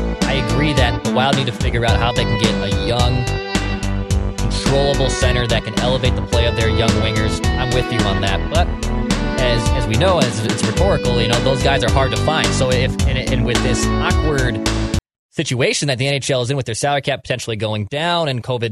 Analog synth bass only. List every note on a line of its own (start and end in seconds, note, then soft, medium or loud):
0.00 0.13 A1 medium
0.22 0.41 A1 medium
0.49 0.69 A1 loud
0.77 0.97 A1 medium
1.05 1.24 A2 medium
1.33 1.42 A2 medium
1.60 1.80 A1 medium
1.88 2.08 G1 loud
2.16 2.35 G1 loud
2.44 2.63 G1 medium
2.72 2.91 G1 loud
2.99 3.19 G1 medium
3.27 3.37 G1 medium
3.55 3.74 G1 medium
3.83 4.02 G1 medium
4.10 4.30 G1 loud
4.38 4.58 G1 medium
4.66 4.85 G1 medium
4.94 5.13 G1 loud
5.22 5.41 G1 medium
5.49 5.59 G1 medium
5.77 5.97 G1 loud
6.05 6.24 G1 medium
6.33 6.52 E1 loud
6.60 6.80 E1 loud
6.88 7.08 E1 medium
7.16 7.35 E1 loud
7.44 7.63 E1 medium
7.71 7.81 E1 medium
7.99 8.19 E1 loud
8.27 8.47 E1 medium
8.55 8.74 E1 loud
8.83 9.02 E1 medium
9.10 9.30 E1 medium
9.38 9.58 E1 loud
9.66 9.86 E1 medium
9.94 10.13 E2 medium
10.77 10.97 G1 loud
11.05 11.24 G1 medium
11.33 11.52 G1 loud
11.60 11.80 G1 loud
11.88 12.08 G1 medium
12.16 12.26 G1 medium
12.44 12.63 G1 loud
12.72 12.91 G1 medium
12.99 13.19 A1 loud
13.27 13.47 A1 medium
13.55 13.74 A1 loud
13.83 14.02 A1 loud
14.10 14.30 A1 medium
14.38 14.48 A1 medium
14.66 14.85 A1 loud
14.94 14.99 A1 medium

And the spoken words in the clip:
I agree that the Wild need to figure out how they can get a young, controllable center that can elevate the play of their young wingers. I'm with you on that, but as as we know, as it's rhetorical, you know those guys are hard to find. So if and, and with this awkward situation that the NHL is in with their salary cap potentially going down and COVID